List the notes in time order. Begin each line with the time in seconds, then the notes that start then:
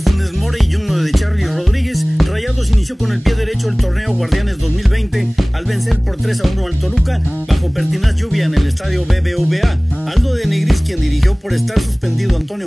0.07 D#2, kick, snare, closed hi-hat
0.33 D2, open hi-hat
0.60 D#2, kick, closed hi-hat
0.87 D#3, open hi-hat
1.14 D#2, kick, snare, closed hi-hat
1.41 D#3, open hi-hat
1.67 D#2, kick, closed hi-hat
1.94 D#3, open hi-hat
2.20 D#2, kick, snare, closed hi-hat
2.47 A#1, open hi-hat
2.73 kick, closed hi-hat
3.00 A#2, open hi-hat
3.26 A#1, kick, snare, closed hi-hat
3.53 A#2, open hi-hat
3.79 A#1, kick, closed hi-hat
4.06 A#2, open hi-hat
4.32 A#1, kick, snare, closed hi-hat
4.59 A1, open hi-hat
4.85 A#1, kick, closed hi-hat
5.12 A#2, open hi-hat
5.38 A#1, kick, snare, closed hi-hat
5.65 A#2, open hi-hat
5.91 A#1, kick, closed hi-hat
6.19 A#2, open hi-hat
6.44 A#1, kick, snare, closed hi-hat
6.71 D2, open hi-hat
6.97 D#2, kick, closed hi-hat
7.25 D#3, open hi-hat
7.51 D#2, kick, snare, closed hi-hat
7.77 D#3, open hi-hat
7.92 snare
8.04 D#2, kick, closed hi-hat
8.31 D#3, open hi-hat
8.57 D#2, kick, snare, closed hi-hat
8.84 D2, open hi-hat
9.10 D#2, kick, closed hi-hat
9.37 D#3, open hi-hat
9.63 D#2, kick, snare, closed hi-hat
9.90 D#3, open hi-hat
10.17 D#2, kick, closed hi-hat
10.43 D#3, open hi-hat
10.70 D#2, kick, snare, closed hi-hat
10.97 A#1, open hi-hat
11.23 kick, closed hi-hat
11.50 A#2, open hi-hat
11.76 A#1, kick, snare, closed hi-hat
12.03 A#2, open hi-hat
12.30 A#1, kick, closed hi-hat